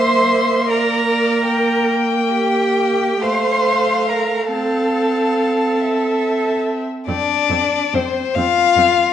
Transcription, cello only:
Already playing: C5
0.69 A#4
2.32 G4
3.23 C5
4.09 A#4
4.51 A4
7.08 F2
7.49 F2
7.94 F2
8.36 F2
8.77 F2

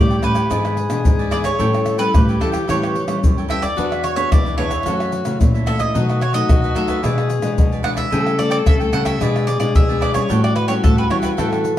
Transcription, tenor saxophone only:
Already playing: G4
0.50 G#4
1.59 A4
2.14 G4
3.77 F#4
4.32 E4
4.86 F#4
5.40 E4
5.95 F#4
7.03 G#4
8.13 A4
9.21 G#4
10.30 F#4

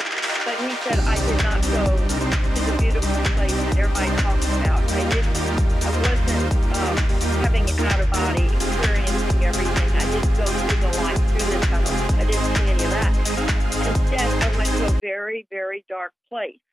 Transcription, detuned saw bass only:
0.93 C2
1.16 C2
1.51 C2
1.63 C2
2.09 C2
2.21 C2
2.79 C2
3.02 C2
3.37 C2
3.49 C2
3.95 C2
4.07 C2
4.65 D#2
4.88 D#2
5.23 D#2
5.35 D#2
5.81 D#2
5.93 D#2
6.51 D#2
6.74 D#2
7.09 D#2
7.21 D#2
7.79 D#2
8.14 D#2
8.37 F1
8.60 F1
8.95 F1
9.07 F1
9.53 F1
9.65 F1
10.23 F1
10.46 F1
10.81 F1
10.93 F1
11.39 F1
11.51 F1
12.09 G#1
12.32 G#1
12.67 G#1
12.79 G#1
13.25 G#1
13.37 G#1
13.95 G#1
14.18 G#1
14.53 G#1
14.65 G#1

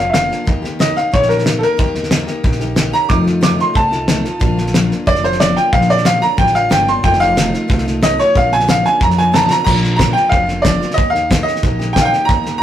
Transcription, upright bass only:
Already playing: F1
0.47 D#2
1.14 A#1
1.79 D#2
2.44 A#1
3.10 F2
3.76 C2
4.41 A#1
5.07 F1
5.72 A#1
6.38 A1
6.71 G1
7.04 F1
7.70 C2
8.36 A#1
9.01 F2
9.67 A#1
10.32 F1
10.98 D#2
11.64 A#1
12.29 D#2

